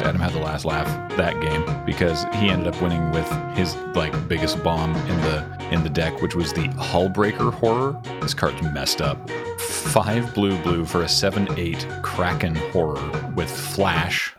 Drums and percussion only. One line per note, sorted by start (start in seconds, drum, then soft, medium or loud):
0.03 kick loud
0.03 cross-stick loud
0.03 closed hi-hat medium
0.03 cabasa medium
0.28 closed hi-hat loud
0.28 cabasa medium
0.45 closed hi-hat medium
0.45 cabasa medium
0.69 closed hi-hat medium
0.69 cabasa medium
0.85 kick loud
0.85 cross-stick loud
0.85 closed hi-hat medium
0.85 cabasa medium
1.10 closed hi-hat medium
1.10 cabasa medium
1.26 closed hi-hat medium
1.26 cabasa medium
1.50 cross-stick medium
1.50 closed hi-hat loud
1.50 cabasa medium
1.67 kick loud
1.67 cross-stick loud
1.67 closed hi-hat medium
1.67 cabasa medium
1.91 closed hi-hat medium
1.91 cabasa medium
2.08 closed hi-hat medium
2.08 cabasa medium
2.32 closed hi-hat medium
2.32 cabasa medium
2.48 kick loud
2.48 cross-stick loud
2.48 closed hi-hat medium
2.48 cabasa medium
2.72 closed hi-hat loud
2.72 cabasa medium
2.89 closed hi-hat medium
2.89 cabasa medium
3.13 closed hi-hat medium
3.13 cabasa medium
3.29 kick loud
3.29 cross-stick loud
3.29 closed hi-hat medium
3.29 cabasa medium
3.54 closed hi-hat medium
3.54 cabasa medium
3.72 closed hi-hat medium
3.72 cabasa medium
3.96 closed hi-hat medium
3.96 cabasa medium
4.12 kick loud
4.12 cross-stick loud
4.12 closed hi-hat medium
4.12 cabasa soft
4.37 closed hi-hat loud
4.37 cabasa medium
4.46 cross-stick medium
4.52 closed hi-hat medium
4.52 cabasa medium
4.77 closed hi-hat medium
4.77 cabasa medium
4.93 kick loud
4.93 snare medium
4.93 cabasa medium
5.09 snare medium
5.19 snare loud
5.19 cabasa medium
5.36 closed hi-hat medium
5.36 cabasa medium
5.60 closed hi-hat medium
5.60 cabasa medium
5.76 kick loud
5.76 cross-stick loud
5.76 closed hi-hat medium
5.76 cabasa soft
6.00 closed hi-hat medium
6.00 cabasa medium
6.17 closed hi-hat medium
6.17 cabasa medium
6.40 closed hi-hat medium
6.40 cabasa medium
6.57 kick loud
6.57 cross-stick loud
6.57 closed hi-hat medium
6.57 cabasa medium
6.82 closed hi-hat medium
6.82 cabasa medium
6.99 closed hi-hat medium
6.99 cabasa medium
7.23 closed hi-hat medium
7.23 cabasa medium
7.39 kick loud
7.39 cross-stick loud
7.39 closed hi-hat medium
7.39 cabasa soft
7.64 closed hi-hat loud
7.64 cabasa medium
7.73 cross-stick medium
7.80 closed hi-hat medium
7.80 cabasa medium
8.04 closed hi-hat medium
8.04 cabasa medium
8.21 kick loud
8.21 cross-stick loud
8.21 closed hi-hat medium
8.21 cabasa medium
8.45 closed hi-hat loud
8.45 cabasa medium
8.62 closed hi-hat medium
8.62 cabasa medium
8.86 closed hi-hat medium
8.86 cabasa medium
9.03 kick loud
9.03 cross-stick loud
9.03 closed hi-hat medium
9.03 cabasa medium
9.27 closed hi-hat medium
9.27 cabasa medium
9.36 cross-stick medium
9.44 closed hi-hat medium
9.44 cabasa medium
9.68 closed hi-hat medium
9.68 cabasa medium
9.84 kick loud
9.84 cross-stick loud
9.84 closed hi-hat medium
9.84 cabasa medium
10.09 closed hi-hat medium
10.09 cabasa medium
10.26 closed hi-hat medium
10.26 cabasa medium
10.51 closed hi-hat medium
10.51 cabasa medium
10.66 kick loud
10.66 cross-stick loud
10.66 closed hi-hat medium
10.66 cabasa soft
10.91 closed hi-hat medium
10.91 cabasa medium
11.00 cross-stick medium
11.08 closed hi-hat medium
11.08 cabasa medium
11.32 cross-stick medium
11.32 closed hi-hat medium
11.32 cabasa medium
11.49 kick loud
11.49 cross-stick loud
11.49 closed hi-hat medium
11.49 cabasa medium
11.72 closed hi-hat medium
11.72 cabasa medium
11.89 closed hi-hat medium
11.89 cabasa medium
12.14 closed hi-hat medium
12.14 cabasa medium
12.31 kick loud
12.31 cross-stick loud
12.31 closed hi-hat medium
12.31 cabasa medium
12.55 closed hi-hat loud
12.55 cabasa medium
12.71 closed hi-hat medium
12.71 cabasa medium
12.95 cross-stick medium
12.95 closed hi-hat medium
12.95 cabasa medium
13.12 kick loud
13.12 cross-stick loud
13.12 closed hi-hat medium
13.12 cabasa medium
13.37 closed hi-hat medium
13.37 cabasa medium
13.53 closed hi-hat medium
13.53 cabasa medium
13.78 closed hi-hat medium
13.78 cabasa medium
13.95 kick loud
13.95 cross-stick loud
13.95 closed hi-hat medium
13.95 cabasa soft